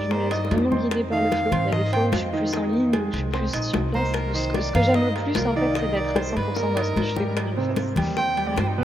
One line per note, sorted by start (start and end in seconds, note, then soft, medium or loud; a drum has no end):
0.00 0.47 G2 medium
0.00 0.14 D5 medium
0.11 0.27 A#3 medium
0.11 0.28 A#4 medium
0.11 0.33 C5 medium
0.11 0.28 A#5 medium
0.11 high bongo medium
0.11 high conga soft
0.31 0.64 D#4 medium
0.31 0.64 D#5 medium
0.31 0.52 D#5 medium
0.31 0.64 D#6 medium
0.31 high bongo medium
0.31 high conga soft
0.31 high timbale medium
0.45 high bongo medium
0.51 1.46 F2 medium
0.51 high conga medium
0.51 high timbale medium
0.51 low timbale medium
0.58 low bongo loud
0.71 1.04 C4 medium
0.71 1.05 C5 medium
0.71 1.05 C6 medium
0.71 low bongo medium
0.71 high conga medium
0.91 high bongo medium
0.91 high conga soft
0.91 high timbale medium
1.11 1.45 D#3 medium
1.11 1.45 D#4 medium
1.11 1.45 D#5 medium
1.11 1.75 F5 loud
1.11 high conga soft
1.32 high bongo soft
1.32 high conga medium
1.32 high timbale medium
1.32 low timbale medium
1.52 2.09 G#2 medium
1.52 1.69 C4 medium
1.52 1.69 C5 medium
1.52 1.69 C6 medium
1.52 high conga loud
1.52 low conga medium
1.52 high timbale medium
1.72 1.89 D#4 medium
1.72 1.89 D#5 medium
1.72 1.92 D#5 loud
1.72 1.89 D#6 medium
1.72 high bongo medium
1.72 high conga soft
1.72 low conga medium
1.93 2.26 C4 medium
1.93 2.26 C5 medium
1.93 2.05 G5 medium
1.93 2.26 C6 medium
1.93 high conga soft
1.93 high timbale medium
2.12 3.08 F2 medium
2.12 high bongo medium
2.12 low bongo medium
2.12 high conga medium
2.12 high timbale medium
2.12 low timbale medium
2.33 2.49 D#3 medium
2.33 2.50 D#4 medium
2.33 2.50 D#5 medium
2.33 high conga soft
2.53 2.86 D#3 medium
2.53 2.86 D#4 medium
2.53 2.86 D#5 medium
2.53 high bongo medium
2.53 high conga soft
2.53 high timbale medium
2.73 high bongo soft
2.73 high conga soft
2.93 3.26 G#3 medium
2.93 3.27 G#4 medium
2.93 3.27 G#5 medium
2.93 high bongo medium
2.93 high conga medium
2.93 high timbale medium
2.93 low timbale medium
3.13 3.51 C2 medium
3.13 high bongo soft
3.13 high timbale medium
3.34 3.50 C4 medium
3.34 3.51 C5 medium
3.34 3.51 C6 medium
3.34 high bongo medium
3.34 high conga soft
3.53 3.73 A#1 medium
3.53 3.87 D#4 medium
3.53 3.87 D#5 medium
3.53 3.87 D#6 medium
3.53 high conga soft
3.53 high timbale loud
3.73 4.69 C2 medium
3.73 high bongo medium
3.73 low bongo medium
3.73 high conga medium
3.73 high timbale medium
3.73 low timbale medium
3.94 4.27 A#3 medium
3.94 4.28 A#4 medium
3.94 4.17 C5 loud
3.94 4.28 A#5 medium
3.94 high bongo soft
3.94 high conga medium
4.14 4.34 A#4 medium
4.14 high bongo medium
4.14 high conga soft
4.14 high timbale medium
4.35 4.68 D#3 medium
4.35 4.68 D#4 medium
4.35 4.56 C5 loud
4.35 4.68 D#5 medium
4.35 high conga soft
4.54 4.74 D5 medium
4.54 high bongo soft
4.54 high conga loud
4.54 high timbale medium
4.54 low timbale medium
4.75 5.31 G2 medium
4.75 4.92 A#3 medium
4.75 4.92 A#4 medium
4.75 4.97 F5 loud
4.75 4.92 A#5 medium
4.75 high conga medium
4.75 low conga medium
4.75 high timbale medium
4.94 5.12 D#4 medium
4.94 5.12 D#5 medium
4.94 5.15 D#5 loud
4.94 5.12 D#6 medium
4.94 high bongo medium
4.94 high conga soft
5.15 5.49 A#3 medium
5.15 5.32 G4 soft
5.15 5.49 A#4 medium
5.15 5.49 A#5 medium
5.15 high conga soft
5.15 high timbale medium
5.35 6.30 C2 medium
5.35 5.56 A#4 medium
5.35 high bongo medium
5.35 low bongo medium
5.35 high conga medium
5.35 high timbale medium
5.35 low timbale medium
5.55 5.72 D#3 medium
5.55 5.72 D#4 medium
5.55 5.79 D5 medium
5.55 5.73 D#5 medium
5.55 high conga soft
5.75 6.09 D#3 medium
5.75 6.09 D#4 medium
5.75 6.09 D#5 medium
5.75 5.96 D#5 medium
5.75 high bongo medium
5.75 high conga soft
5.75 high timbale medium
5.95 6.19 D5 medium
5.95 high bongo soft
5.95 high conga soft
6.16 6.49 G3 medium
6.16 6.49 G4 medium
6.16 6.36 C5 medium
6.16 6.49 G5 medium
6.16 high bongo medium
6.16 high conga medium
6.16 high timbale medium
6.16 low timbale medium
6.36 6.93 G2 medium
6.36 6.58 B4 loud
6.36 high bongo soft
6.36 high timbale medium
6.56 6.73 A#3 medium
6.56 7.37 A#4 loud
6.56 6.73 A#4 medium
6.56 6.73 A#5 medium
6.56 high bongo loud
6.56 high conga soft
6.76 7.09 D#4 medium
6.76 7.10 D#5 medium
6.76 7.10 D#6 medium
6.76 high bongo medium
6.76 high conga soft
6.76 high timbale loud
6.96 7.91 G#2 medium
6.96 low bongo medium
6.96 high conga medium
6.96 high timbale medium
6.96 low timbale medium
7.16 7.50 G3 medium
7.16 7.50 G4 medium
7.16 7.50 G5 medium
7.16 low bongo medium
7.16 high conga medium
7.37 high bongo medium
7.37 high conga soft
7.37 high timbale medium
7.57 7.90 C3 medium
7.57 7.90 C4 medium
7.57 7.91 C5 medium
7.57 high conga soft
7.76 high bongo medium
7.76 high conga medium
7.76 high timbale medium
7.76 low timbale medium
7.96 8.54 D#2 medium
7.96 8.14 G3 medium
7.96 8.14 G4 medium
7.96 8.14 G5 medium
7.96 high conga loud
7.96 low conga medium
7.96 high timbale medium
8.17 8.34 C4 medium
8.17 8.34 C5 medium
8.17 8.49 G5 loud
8.17 8.34 C6 medium
8.17 high bongo medium
8.17 high conga soft
8.37 8.70 G3 medium
8.37 8.71 G4 medium
8.37 8.71 G5 medium
8.37 high conga soft
8.37 high timbale medium
8.48 8.59 D5 medium
8.56 8.83 G2 medium
8.56 8.69 C5 medium
8.56 high bongo medium
8.56 low bongo medium
8.56 high conga medium
8.56 high timbale medium
8.56 low timbale medium
8.68 8.79 D#4 medium
8.77 8.83 B2 medium
8.77 8.83 B3 medium
8.77 8.83 G4 medium
8.77 8.83 B4 medium
8.77 high conga soft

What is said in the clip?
Je me laisse vraiment guider par le flow. Il y a des fois où je suis plus en ligne, où je suis plus sur place. Ce que, que j'aime le plus en fait, c'est d'être à 100% dans ce que je fais, quoi que je fasse. Ouais.